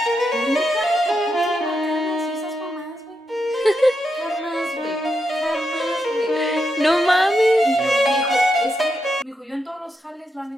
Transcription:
0.05 0.18 A#4 loud
0.19 0.31 B4 medium
0.32 0.56 C#5 medium
0.56 0.81 D#5 medium
0.83 1.08 F5 medium
1.09 1.34 G#4 medium
1.34 1.61 F4 medium
1.63 2.72 D#4 medium
3.30 3.53 A#4 medium
3.54 3.79 C5 medium
3.79 4.04 C#5 medium
4.05 4.29 D#5 medium
4.29 4.37 F5 medium
4.53 4.79 C#5 medium
4.79 5.04 D#4 medium
5.05 5.30 F5 medium
5.29 5.55 D#5 medium
5.54 5.79 C#5 medium
5.79 6.05 C5 medium
6.05 6.31 A#4 medium
6.30 6.56 D#4 medium
6.57 6.82 C#5 medium
6.80 7.06 D#5 medium
7.05 7.31 F5 medium
7.31 7.56 F#5 medium
7.57 7.81 F5 medium
7.81 8.05 C#5 loud
8.06 8.30 G#5 medium
8.30 8.54 F#5 medium
8.55 8.63 F5 medium
8.79 8.87 D#5 medium
9.03 9.22 C#5 medium

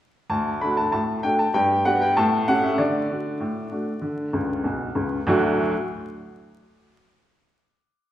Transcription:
0.30 0.56 D2 medium
0.30 0.61 A5 medium
0.61 0.78 A3 soft
0.61 0.79 D4 soft
0.61 0.79 F#4 soft
0.61 0.77 B5 medium
0.77 0.91 A5 medium
0.92 1.18 A2 medium
0.92 1.23 A5 medium
1.23 1.40 A3 soft
1.23 1.41 D4 soft
1.23 1.41 F#4 soft
1.23 1.38 G5 medium
1.39 1.54 A5 medium
1.54 1.80 G2 medium
1.54 1.85 G5 medium
1.85 2.02 B3 soft
1.85 2.02 D4 soft
1.85 2.03 G4 medium
1.85 2.01 F#5 medium
2.02 2.16 G5 medium
2.17 2.43 A2 medium
2.17 2.47 A5 medium
2.48 2.65 A3 medium
2.48 2.65 C#4 medium
2.48 2.65 G4 medium
2.48 2.63 F#5 loud
2.63 2.78 E5 medium
2.78 3.04 D3 medium
2.78 4.96 D5 medium
3.10 3.27 A3 soft
3.10 3.27 D4 soft
3.10 3.27 F#4 soft
3.40 3.66 A2 medium
3.71 3.88 A3 soft
3.71 3.88 D4 soft
3.71 3.89 F#4 soft
4.01 4.28 D3 medium
4.33 4.57 C#2 medium
4.33 4.56 C#3 medium
4.64 4.87 B1 soft
4.64 4.87 B2 medium
4.95 5.19 C#2 medium
4.95 5.18 C#3 medium
5.27 5.61 D2 medium
5.27 5.61 A2 medium
5.27 5.61 F#3 medium
5.27 5.62 A3 medium
5.27 5.62 D4 medium
5.27 5.62 F#4 medium

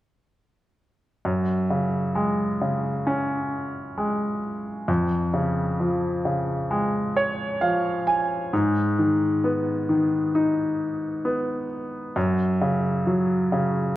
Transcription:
1.25 4.85 F#2 soft
1.70 2.60 C#3 soft
2.16 3.94 G#3 soft
2.61 4.39 C#3 soft
3.06 4.84 C#4 soft
3.98 4.86 G#3 soft
4.88 8.48 F2 medium
5.34 6.24 C#3 soft
5.80 7.57 F3 soft
6.25 8.03 C#3 soft
6.71 8.48 G#3 soft
7.16 7.58 C#5 soft
7.61 8.50 F3 soft
7.61 8.04 F5 soft
8.07 8.49 G#5 medium
8.53 12.12 G#2 soft
8.99 9.87 D#3 soft
9.44 11.21 B3 soft
9.89 11.66 D#3 soft
10.35 12.12 D#4 soft
11.25 12.13 B3 soft
12.16 13.96 F#2 medium
12.62 13.51 C#3 soft
13.07 13.96 F#3 soft
13.52 13.96 C#3 soft

